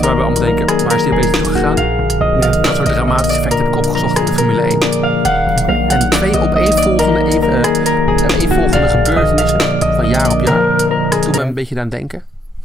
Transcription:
Already playing: 808-style bass A#1, tine electric piano D#3 F#3 A#3 D#4, analog synth pad F#3 A#3 D#4 A#4, harp D5 F#5
0.03 tine electric piano D#3, harp A#4, closed hi-hat
0.25 tine electric piano F#3
0.36 closed hi-hat
0.47 tine electric piano A#3, harp A#4
0.68 tine electric piano F#3, harp G#4, cross-stick, closed hi-hat
0.79 closed hi-hat
0.90 tine electric piano D#3, harp A#4, closed hi-hat
1.12 808-style bass D#1, tine electric piano F#3, harp G#4
1.23 closed hi-hat
1.34 tine electric piano D#4, snare
1.45 808-style bass D#1, closed hi-hat
1.55 808-style bass D#1, tine electric piano A#3, harp F#4
1.77 808-style bass A#1, tine electric piano A#2, analog synth pad F3 A#3 D4 A#4, harp F5, closed hi-hat
1.99 808-style bass A#1, tine electric piano D3
2.10 closed hi-hat
2.21 808-style bass A#1, tine electric piano F3, harp D#5
2.42 tine electric piano D3, harp F5, closed hi-hat
2.53 closed hi-hat
2.64 tine electric piano A#2, harp D5, snare
2.86 808-style bass A#1, tine electric piano D3, harp D#5, closed hi-hat
3.08 tine electric piano A#3, harp D#5
3.19 closed hi-hat
3.24 closed hi-hat
3.29 tine electric piano F3, harp D5, closed hi-hat
3.35 closed hi-hat
3.51 tine electric piano A#2, harp A#4, closed hi-hat
3.73 tine electric piano D3
3.84 closed hi-hat
3.94 tine electric piano F3, harp A#4
4.16 tine electric piano D3, harp G#4, cross-stick, closed hi-hat
4.27 closed hi-hat
4.38 tine electric piano A#2, harp A#4, closed hi-hat
4.60 tine electric piano D3
4.71 closed hi-hat
4.82 tine electric piano A#3, harp D5, snare
4.93 closed hi-hat
5.03 tine electric piano F3, harp F5
5.25 808-style bass D#1, tine electric piano D#3, analog synth pad F#3 A#3 D#4 A#4, pan flute F5, harp F#5, closed hi-hat
5.47 808-style bass D#1, tine electric piano F#3
5.58 closed hi-hat
5.68 808-style bass A#1, tine electric piano A#3, harp F5
5.90 tine electric piano F#3, harp F#5, closed hi-hat
6.01 closed hi-hat
6.12 tine electric piano D#3, harp D5, snare
6.34 808-style bass A#1, tine electric piano F#3, harp D#5, closed hi-hat
6.56 tine electric piano D#4, harp D#5
6.66 closed hi-hat
6.72 closed hi-hat
6.77 tine electric piano A#3, harp D5, closed hi-hat
6.83 closed hi-hat
6.99 tine electric piano D#3, harp A#4, pan flute D#5, closed hi-hat
7.21 tine electric piano F#3
7.32 closed hi-hat
7.42 tine electric piano A#3, harp A#4
7.64 tine electric piano F#3, harp G#4, cross-stick, closed hi-hat
7.75 closed hi-hat
7.86 tine electric piano D#3, harp A#4, closed hi-hat
8.08 808-style bass D#1, tine electric piano F#3, harp G#4
8.18 closed hi-hat
8.29 tine electric piano D#4, snare
8.40 808-style bass D#1, closed hi-hat
8.51 808-style bass D#1, tine electric piano A#3, harp F#4
8.73 808-style bass A#1, tine electric piano A#2, analog synth pad F3 D4, pan flute D5, harp F5, closed hi-hat
8.95 808-style bass A#1, tine electric piano D3
9.05 closed hi-hat
9.16 808-style bass A#1, tine electric piano F3, harp D#5
9.38 tine electric piano D3, harp F5, closed hi-hat
9.49 closed hi-hat
9.60 tine electric piano A#2, harp D5, snare
9.81 808-style bass A#1, tine electric piano D3, harp D#5, closed hi-hat
10.03 tine electric piano A#3, harp D#5
10.14 closed hi-hat
10.20 closed hi-hat
10.25 tine electric piano F3, harp D5, closed hi-hat
10.30 closed hi-hat
10.47 tine electric piano A#2, 808-style bass F3, pan flute A#4, harp A#4, closed hi-hat
10.69 tine electric piano D3
10.79 closed hi-hat
10.90 tine electric piano F3, harp A#4
11.12 tine electric piano D3, harp G#4, cross-stick, closed hi-hat
11.23 closed hi-hat
11.34 tine electric piano A#2, harp A#4, closed hi-hat

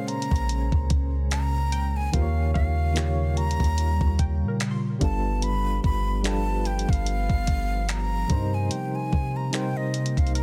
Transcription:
Already playing: synth keys A#2 A#3 C#4 G#4 C5, ambient pad C#3 G#3 C#4
0.08 flute A#5, closed hi-hat
0.22 closed hi-hat
0.31 808-style bass A#1, kick
0.36 closed hi-hat
0.49 closed hi-hat
0.72 808-style bass C#2, kick
0.90 kick, closed hi-hat
1.31 flute A#5, clap, closed hi-hat
1.72 synth pluck G5, closed hi-hat
1.96 flute G#5
2.12 808-style bass D#2, ambient pad C#3 G3 F4, synth keys D#3 A#3 F4 G4 C5, flute F5, kick, closed hi-hat
2.22 synth keys C#5
2.54 808-style bass D#2, synth pluck F5, flute F5, kick
2.94 synth keys D#3 A#3 F4 G4, clap, closed hi-hat
2.98 synth keys C#5
3.37 flute A#5, closed hi-hat
3.51 closed hi-hat
3.60 808-style bass D#2, kick
3.64 closed hi-hat
3.78 closed hi-hat
4.01 808-style bass D#2, kick
4.19 synth pluck G5, kick, closed hi-hat
4.43 808-style bass A#2
4.48 synth pluck A#4
4.60 clap, closed hi-hat
4.71 synth pluck C6
4.99 808-style bass G1, ambient pad F3 B3 G4, synth keys G3 B3 D4 F4 A4, flute A5, kick, closed hi-hat
5.42 flute B5, closed hi-hat
5.84 808-style bass G1, flute B5, kick
6.23 synth keys G3 D4 F4 A4 B4, synth pluck G5, flute A5, clap, closed hi-hat
6.65 flute G5, closed hi-hat
6.79 closed hi-hat
6.89 808-style bass G1, flute F5, kick
6.93 closed hi-hat
7.06 closed hi-hat
7.30 808-style bass G1, kick
7.47 kick, closed hi-hat
7.89 flute A#5, clap, closed hi-hat
8.28 808-style bass G2, synth keys C3 G3 D4 A#4, ambient pad C3 A#3 D#4, kick, closed hi-hat
8.32 synth keys C5
8.36 synth keys D#4
8.54 flute G#5
8.71 flute G5, closed hi-hat
8.95 flute G#5
9.13 808-style bass C3, kick
9.36 flute A#5
9.51 synth keys C3 G3 D#4 A#4, flute G5, clap, closed hi-hat
9.55 synth keys C5
9.77 flute D#5
9.94 closed hi-hat
10.06 closed hi-hat
10.17 808-style bass C2, flute F5, kick, closed hi-hat
10.27 closed hi-hat
10.35 synth pluck A#4, flute A#5, closed hi-hat

